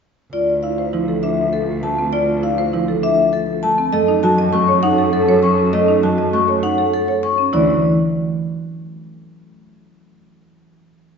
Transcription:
0.33 D2 F4 D5
0.63 E4 F4 F5
0.78 C5
0.93 F3 E4 F4
1.08 A4
1.23 D4 E5
1.28 F4
1.53 A4
1.58 F4
1.83 A3 A5
1.90 F4
1.98 C4
2.13 F4 D5
2.22 F4
2.43 E4 F5
2.53 F4
2.58 C5
2.73 F3 E4
2.84 F4
2.88 A4
3.03 D4 E5
3.16 F4
3.33 A4
3.47 F4
3.63 A3 A5
3.78 C4
3.93 F#2 A3 A4 D#5
4.08 D#4
4.23 F#3 F#4 A4 A5
4.38 D#5
4.53 A3 F#4 A4 C#6
4.68 C#5
4.83 D#4 F#5
4.87 A4
4.98 A4
5.13 A4
5.19 A4
5.29 C#5
5.43 C#4 C#6
5.50 A4
5.58 C#4
5.73 A3 A4 D#5
5.81 A4
5.88 D#4
6.03 F#3 F#4 A5
6.13 A4
6.18 D#5
6.33 A3 F#4 C#6
6.44 A4 C#5
6.63 D#4 F#5
6.76 A4
6.94 A4
7.07 A4 C#5
7.23 C#4 C#6
7.38 C#4
7.53 D2 E3 E4 D5

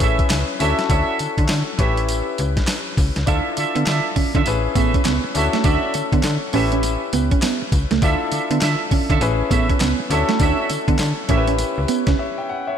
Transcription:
Already playing: C#4 E4 G#4 B4
0.00 A1 G#4 A4 C#5 E5, kick, closed hi-hat, tambourine
0.19 kick, closed hi-hat
0.30 C#2, snare, clap, closed hi-hat, tambourine
0.59 D2 C#4 E4 F#4 A4 C#5 D5 E5, closed hi-hat, tambourine
0.79 snare, closed hi-hat
0.89 D2 F#4 C#5 D5 E5, kick, closed hi-hat, tambourine
1.19 D3, closed hi-hat, tambourine
1.38 D3, kick, closed hi-hat
1.49 D3, snare, clap, closed hi-hat, tambourine
1.78 A1 C#4 E4 G4 A4 B4 C#5 E5, kick, closed hi-hat
1.97 closed hi-hat
2.09 closed hi-hat, tambourine
2.38 C#2, closed hi-hat, tambourine
2.57 kick, snare, closed hi-hat
2.67 snare, clap, closed hi-hat, tambourine
2.97 C#2, kick, open hi-hat, tambourine
3.16 C#2, snare, closed hi-hat
3.26 D2 D4 E4 F4 A4 D5 E5, kick, closed hi-hat, tambourine
3.57 D3 F4 A4 D5 E5, muted clean electric guitar stroke, closed hi-hat, tambourine
3.75 D3 B3, closed hi-hat
3.86 D3 F4 A4 D5 E5, muted clean electric guitar stroke, snare, clap, closed hi-hat, tambourine
4.16 D3 C#4, kick, open hi-hat
4.34 D3 C#4 F4 A4 D5 E5, kick, closed hi-hat
4.46 A1 C#4 E4 G#4 B4, muted clean electric guitar stroke, closed hi-hat, tambourine
4.75 A1 B3 G#4 A4 C#5 E5, kick, closed hi-hat, tambourine
4.94 C#4, kick, closed hi-hat
5.05 C#2 B3, snare, clap, closed hi-hat, tambourine
5.24 muted clean electric guitar stroke
5.34 D2 C#4 E4 F#4 A4 C#5 D5 E5, closed hi-hat, tambourine
5.53 A3, snare, closed hi-hat
5.64 D2 D4 F#4 C#5 D5 E5, kick, closed hi-hat, tambourine
5.94 D3, muted clean electric guitar stroke, closed hi-hat, tambourine
6.12 D3 B3, kick, closed hi-hat
6.23 D3, muted clean electric guitar stroke, snare, clap, closed hi-hat, tambourine
6.53 A1 C#4 E4 G4 A4 B4 C#5 E5, open hi-hat
6.72 C#4, closed hi-hat
6.83 muted clean electric guitar stroke, closed hi-hat, tambourine
7.13 C#2 B3, closed hi-hat, tambourine
7.31 C#4, kick, closed hi-hat
7.42 B3, snare, clap, closed hi-hat, tambourine
7.62 muted clean electric guitar stroke
7.72 C#2, kick, closed hi-hat, tambourine
7.91 C#2 A3, snare, closed hi-hat
8.02 D2 D4 E4 F4 A4 D5 E5, kick, closed hi-hat, tambourine
8.32 D3 F4 A4 D5 E5, muted clean electric guitar stroke, closed hi-hat, tambourine
8.51 D3 B3, closed hi-hat
8.61 D3 F4 A4 D5 E5, muted clean electric guitar stroke, snare, clap, closed hi-hat, tambourine
8.91 D3 C#4, kick, open hi-hat
9.10 D3 C#4 F4 A4 D5 E5, kick, closed hi-hat
9.21 A1 C#4 E4 G#4 B4, muted clean electric guitar stroke, closed hi-hat, tambourine
9.50 A1 B3 G#4 A4 C#5 E5, kick, closed hi-hat, tambourine
9.69 C#4, kick, closed hi-hat
9.80 C#2 B3, snare, clap, closed hi-hat, tambourine
9.99 muted clean electric guitar stroke
10.10 D2 C#4 E4 F#4 A4 C#5 D5 E5, closed hi-hat, tambourine
10.29 A3, snare, closed hi-hat
10.40 D2 D4 F#4 C#5 D5 E5, kick, closed hi-hat, tambourine
10.70 D3, muted clean electric guitar stroke, closed hi-hat, tambourine
10.88 D3 B3, kick, closed hi-hat
10.99 D3, muted clean electric guitar stroke, snare, clap, closed hi-hat, tambourine
11.28 A1 C#4 E4 G4 A4 A#4 C#5 E5, kick, closed hi-hat
11.37 B4
11.47 C#4, closed hi-hat
11.58 muted clean electric guitar stroke, closed hi-hat, tambourine
11.78 C#2
11.88 B3, closed hi-hat, tambourine
12.07 C#2 C#4, kick, snare, closed hi-hat
12.19 C#5 E5
12.38 E5 G5
12.49 F#5
12.67 C#5 E5

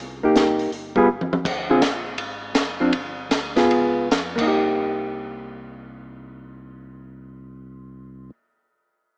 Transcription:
0.00 C2, open hi-hat
0.23 A#3 D#4 G4
0.36 snare, closed hi-hat
0.59 open hi-hat
0.72 G1, open hi-hat
0.96 G3 B3 F4 G#4, kick
1.21 mid tom
1.33 mid tom
1.45 D2, kick, crash
1.70 D3 C4 F4 G#4
1.81 A#1, snare, hi-hat pedal, ride
2.18 G#1, ride
2.54 F1, snare, hi-hat pedal, ride
2.80 F3 C4 D4
2.92 G1, ride
3.29 D2, snare, hi-hat pedal, ride
3.56 B3 F4 G#4, snare, ride
3.69 C#2, ride
4.11 F2, snare, hi-hat pedal, ride
4.36 C2 A#3, kick, crash
4.41 D#4
4.47 G4

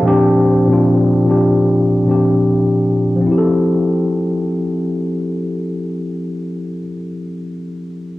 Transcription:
Already playing: C5 A5
0.02 A#2 F3 C4
0.07 D4 G4
0.67 A#2 F3 C4
0.72 D4 F4
1.25 A#2 F3 C4
1.30 D4 G4
2.05 A#2 F3 C4
2.09 D4 G4
3.16 F3
3.21 C4
3.27 E4
3.32 G4
3.38 A4

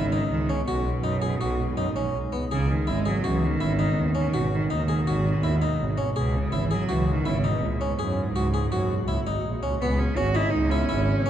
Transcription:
Already playing: G#1 C#3 D#3 B3 C#4
0.12 D#4
0.30 C#2 D#3
0.48 C#3 C#4
0.66 B1 B2 G#3 D#4 F#4
1.03 F#2 D#4
1.22 G#4
1.41 B1 F#4
1.77 F#2 D#4
1.95 A#1 C#4
2.14 B1
2.32 C#2 B3
2.49 C#2 C#3 B3 C#4 G#4
2.71 D#3
2.87 G#1 G#3 E4
3.05 F#3 G#4
3.24 C#2 E3 F#4
3.44 D#3
3.60 G#1 E4
3.79 D#4
3.97 D#2
4.15 D#3 C#4
4.33 G#1 B2 G#3 F#4
4.54 D#3
4.70 D#2 D#4
4.74 D#3
4.88 G#4
5.06 G#1 F#4
5.42 D#2 E4
5.62 D#4
5.79 G#1
5.98 C#4
6.15 C#2 B2 C#3 E3 B3 G#4
6.36 C#3
6.52 G#1 E3 E4
6.71 F#3 G#4
6.89 C#2 E3 F#4
7.10 D#3
7.26 G#1 C#3 E4
7.44 B2 D#4
7.62 C#2 A#2
7.81 G#2 C#4
7.97 F#2 A#2 G#3 F#4 G#4
8.35 C#2 F#4
8.54 G#4
8.71 F#2 F#4
9.07 C#2 E4
9.25 G#1 D#4
9.43 A#1
9.62 C#2 C#4
9.80 C#2 C#3 B3 C#4
9.99 C#4
10.16 G#1 C#4 F#4
10.35 D#4 E4
10.52 C#2 D#4
10.70 C#4 E4
10.89 G#1 E4
11.26 D#2 C#4

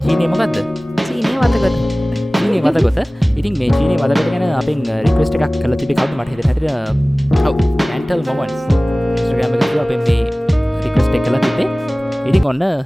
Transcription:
0.04 D#3 A#3 D#4 F4 F#4
0.09 C#5, closed hi-hat
0.34 closed hi-hat
0.54 closed hi-hat
0.76 closed hi-hat
0.98 snare, closed hi-hat
1.22 snare, closed hi-hat
1.40 A#1 A#2 A#3 C#4 G#4, kick, crash
1.45 B4
1.51 C5
1.90 closed hi-hat
2.16 closed hi-hat
2.34 snare, clap, closed hi-hat
2.79 kick, closed hi-hat
3.05 closed hi-hat
3.22 G#1, kick, closed hi-hat
3.55 closed hi-hat
3.68 A#2 A#3 C#4 G#4, kick
3.73 C#5, closed hi-hat
3.98 closed hi-hat
4.16 snare, clap, closed hi-hat
4.61 closed hi-hat
4.85 closed hi-hat
5.04 D#2 D#3 A#3 F4 F#4, kick, closed hi-hat
5.09 C#5
5.53 closed hi-hat
5.79 closed hi-hat
5.98 snare, clap, closed hi-hat
6.42 kick, closed hi-hat
6.69 closed hi-hat
6.86 C#2, closed hi-hat
7.18 closed hi-hat
7.31 D#3 A#3 F4 F#4, kick
7.36 G#4, closed hi-hat
7.59 kick, closed hi-hat
7.79 snare, clap, closed hi-hat
8.25 C4, closed hi-hat
8.49 closed hi-hat
8.67 A#1 A#2 A#3 C#4 G#4, kick, closed hi-hat
8.72 A#3 C5
9.17 closed hi-hat
9.43 closed hi-hat
9.61 snare, clap, closed hi-hat
10.06 kick, closed hi-hat
10.32 closed hi-hat
10.49 G#1, kick, closed hi-hat
10.53 D#4
10.82 closed hi-hat
10.94 A#2 A#3 C#4 G#4, kick
10.99 C5, closed hi-hat
11.25 closed hi-hat
11.43 snare, clap, closed hi-hat
11.88 C#4, closed hi-hat
12.12 closed hi-hat
12.31 A#1 A#2 C#3 A#3 C4 G#4, kick, closed hi-hat
12.36 C5

